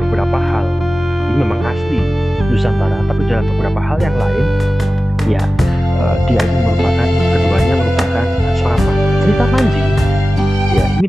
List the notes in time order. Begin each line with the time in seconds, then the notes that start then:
Already playing: F1 D4
0.00 F3 F4
0.39 D4
0.79 F3 F4
1.20 D4
1.60 F3 A4
1.98 F1 D4
2.38 G1 G3 G4
2.78 E4
2.98 G1
3.18 G3 G4
3.41 A4
3.58 E4
3.98 G1 G3 B4, cajon slap
4.20 cajon slap
4.39 G1 D4
4.60 cajon slap
4.79 G3, cajon slap
5.18 D4, cajon slap
5.39 cajon slap
5.59 F1 F3 C4 A4 F5, cajon bass
5.99 C4
6.18 F1
6.38 F3 C4 A4, cajon slap
6.78 C4 A4
7.18 F3 C4 A4
7.57 C4 A4, cajon bass
7.79 B4
7.98 C4, cajon slap
8.38 F1 A4
8.76 G1 G2 D3 G3 B3 D4 G4 D5, cajon bass
9.19 D4
9.37 G1
9.57 G3 E5, cajon slap
9.97 D4 F5, cajon bass
10.36 G2 D3 G3 B3 D4 G4 G5
10.77 G1 G3 B3 D4 G4, cajon bass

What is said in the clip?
beberapa hal ini memang asli Nusantara tapi dalam beberapa hal yang lain ya uh, dia ini merupakan keduanya merupakan uh, serapan. Cerita Panji ya ini